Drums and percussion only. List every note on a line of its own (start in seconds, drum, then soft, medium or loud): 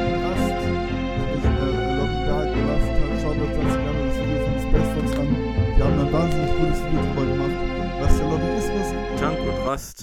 0.07 taiko low-mid soft
1.17 taiko low-mid medium
1.44 taiko medium
2.27 taiko low-mid medium
3.37 taiko low-mid medium
3.65 taiko medium
4.47 taiko low-mid soft
5.02 taiko high medium
5.30 taiko high medium
5.57 taiko low medium
5.85 taiko medium
8.05 taiko medium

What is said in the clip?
und Rast äh, äh, Lobby da geleistet hat, schaut euch dazu gerne das Video von Space Fox an. Die haben da ein wahnsinnig gutes Video drüber gemacht, was der Lobbyismus. Tank und Rast.